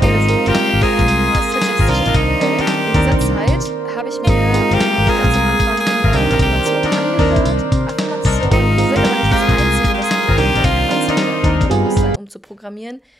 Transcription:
Already playing: C5 C6
0.01 G#1 G#3 C4 D#4 F4 A#4 F5 A#5, kick, closed hi-hat, tambourine
0.28 G#3 C4 F4 A#4, closed hi-hat, tambourine
0.46 G1 C4 F4 G4 A#4, closed hi-hat
0.55 muted fingered electric bass stroke, snare, closed hi-hat, tambourine
0.73 G#1
0.81 G#3 C4 F4 G#4 A#4, kick, open hi-hat
0.99 A#1, kick, closed hi-hat
1.08 C2, closed hi-hat, tambourine
1.35 kick, closed hi-hat, tambourine
1.52 G#4, closed hi-hat
1.61 snare, closed hi-hat, tambourine
1.79 G#1 C4 F4 A#4, kick
1.88 C2 D#3 C4 D4 F4 A#4 C5 D5, open hi-hat, tambourine
2.06 A#1 D4 D#4 A#4, closed hi-hat
2.14 C2 D#4, kick, closed hi-hat, tambourine
2.41 D#3 C4 D4 A#4, snare, closed hi-hat, tambourine
2.59 D4 D#4 G4 A#4, muted fingered electric bass stroke, closed hi-hat
2.67 snare, closed hi-hat, tambourine
2.94 D#2 D#3 C4 D4 D#4 A#4, kick, closed hi-hat
3.12 kick, closed hi-hat
3.21 C2, closed hi-hat, tambourine
3.48 C3, kick, closed hi-hat, tambourine
3.65 closed hi-hat
4.24 G#1 G#3 C4 F4 F5 A#5, kick, closed hi-hat, tambourine
4.28 D#4 F4 A#4
4.54 G#3 C4 F4 G#4, closed hi-hat, tambourine
4.61 A#4
4.71 G1 C4 F4 G4 A#4, closed hi-hat
4.80 muted fingered electric bass stroke, snare, closed hi-hat, tambourine
4.98 G#1
5.06 G#3 C4 F4 G#4 A#4, kick, open hi-hat
5.24 A#1, kick, closed hi-hat
5.34 C2, closed hi-hat, tambourine
5.60 kick, closed hi-hat, tambourine
5.77 G#4, closed hi-hat
5.87 snare, closed hi-hat, tambourine
6.03 G#1 C4 F4 A#4, kick
6.12 C2 D3 C4 D4 G4 A#4 C5 D5, open hi-hat, tambourine
6.19 D#3
6.30 A#1 D4 D#4 A#4, closed hi-hat
6.39 C2 G4, kick, closed hi-hat, tambourine
6.66 D#3 C4 D4 A#4, closed hi-hat, tambourine
6.83 D4 D#4 A#4, muted fingered electric bass stroke, closed hi-hat
6.92 snare, closed hi-hat, tambourine
7.18 D#2 D#3 C4 D4 D#4 A#4, kick, open hi-hat
7.36 kick, closed hi-hat
7.45 C2, closed hi-hat, tambourine
7.72 C3, kick, closed hi-hat, tambourine
7.89 closed hi-hat
7.98 snare, closed hi-hat, tambourine
8.25 C2 D4 D#4 A#4, kick, open hi-hat, tambourine
8.43 G1, closed hi-hat
8.51 G#1 G#3 C4 D#4 F4 A#4 F5 A#5 C6, kick, closed hi-hat, tambourine
8.77 G#3 C4 F4 A#4, closed hi-hat, tambourine
8.95 G1 C4 F4 G4 A#4, closed hi-hat
9.05 muted fingered electric bass stroke, snare, closed hi-hat, tambourine
9.23 G#1
9.31 G#3 C4 F4 G#4 A#4, kick, open hi-hat
9.49 A#1, kick, closed hi-hat
9.58 C2, closed hi-hat, tambourine
9.84 kick, closed hi-hat, tambourine
9.94 G4
10.02 G#4, closed hi-hat
10.11 snare, closed hi-hat, tambourine
10.28 G#1 C4 F4 A#4, kick
10.37 C2 D#3 C4 D4 G4 A#4 C5 D5, open hi-hat, tambourine
10.55 A#1 D4 D#4 A#4, closed hi-hat
10.64 C2 F4, kick, closed hi-hat, tambourine
10.89 D#3 C4 D4 A#4, snare, closed hi-hat, tambourine
11.08 D4 D#4 A#4, muted fingered electric bass stroke, closed hi-hat
11.17 snare, closed hi-hat, tambourine
11.43 D#2 D#3 C4 D4 D#4 A#4, kick, closed hi-hat
11.61 kick, closed hi-hat
11.69 G2 G3 B3 F4 G#4 F5 G5 B5, closed hi-hat, tambourine
11.97 G2, kick, closed hi-hat, tambourine

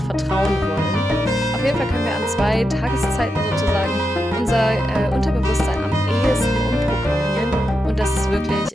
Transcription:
Already playing: C2
0.13 D#3 D#4 D#5, high conga
0.29 D#4 G4, high conga, low agogo
0.45 G3 G4 G5, high conga, low timbale, low agogo
0.61 G2 D#4 D#5 D#6
0.77 C5 D#5, high conga, low conga, low agogo
0.94 C4 A#4 C5 D5 C6, high conga, low conga, low agogo
1.09 A#1 D#3 D#4 D#5, high conga, low timbale, low agogo
1.25 A#3 F4 A#4 C5 A#5, high conga, low agogo
1.42 high conga, low agogo
1.58 D3 D4 D5, high conga
1.74 F3 F4 A#4 F5, high conga, low timbale, low agogo
1.90 F2 D3 D4 G#4 C5 D5, high conga
2.06 high conga, low agogo
2.22 A#3 A#4 A#5, high conga, low agogo
2.38 C2, high conga, low timbale, low agogo
2.55 G3 G4 G5, high conga
2.70 D#3 D#4 D#5, high conga
2.87 D#4 G4, high conga, low agogo
3.03 G3 G4 G5, high conga, low timbale, low agogo
3.19 G2 D#4 D#5 D#6
3.35 C5 D#5, high conga, low conga, low agogo
3.51 C4 A#4 C5 D5 C6, high conga, low conga, low agogo
3.67 F2 D#3 D#4 D#5, high conga, low timbale, low agogo
3.83 C4 G#4 C5 C6, high conga, low agogo
3.99 high conga, low agogo
4.15 F3 F4 F5, high conga
4.31 G#3 F4 G#4 A#4 G#5, high conga, low timbale, low agogo
4.47 C2 F3 F4 G#4 C5 F5, high conga
4.63 high conga, low agogo
4.79 C4 C5 C6, high conga, low agogo
4.95 C2, high conga, low timbale, low agogo
5.11 G3 G4 G5, high conga
5.27 D#3 D#4 D#5, high conga
5.43 D#4 G4, high conga, low agogo
5.60 G3 G4 G5, high conga, low timbale, low agogo
5.75 G2 D#4 D#5 D#6
5.92 C5 D#5, high conga, low conga, low agogo
6.08 C4 A#4 C5 D5 C6, high conga, low agogo
6.23 A#1 D#3 D#4 D#5, high conga, low timbale, low agogo
6.40 A#3 F4 A#4 C5 A#5, high conga, low agogo
6.56 low agogo
6.72 D3 D4 D5, high conga
6.88 F3 F4 A#4 F5, high conga, low timbale, low agogo
7.04 D2 D3 D4 G#4 C5 D5, high conga
7.20 high conga, low agogo
7.36 A#3 A#4 A#5, high conga, low agogo
7.52 C2, high conga, low timbale, low agogo
7.68 G3 G4 G5, high conga
7.84 D#3 D#4 D#5, high conga
8.01 D#4 G4, high conga, low agogo
8.16 G3 G4 G5, high conga, low timbale, low agogo
8.33 D#2 D#4 D#5 D#6
8.49 C5 D#5, high conga, low conga, low agogo
8.65 C4 C5, high conga, low conga, low agogo

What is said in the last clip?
vertrauen wollen. Auf jeden Fall können wir an zwei Tageszeiten sozusagen unser äh, Unterbewusstsein am ehesten umprogrammieren. Und das ist wirklich